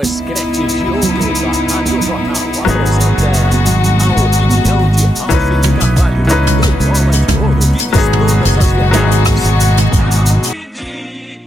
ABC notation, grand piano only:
X:1
M:4/4
L:1/8
Q:"Swing 16ths" 1/4=91
K:C#m
V:1 name="Grand piano"
z8 | [F,B,DG]8 | [E,CDB]3 [E,CDB]4- [E,CDB] | [F,B,DG]3 [F,B,DG]4- [F,B,DG] |]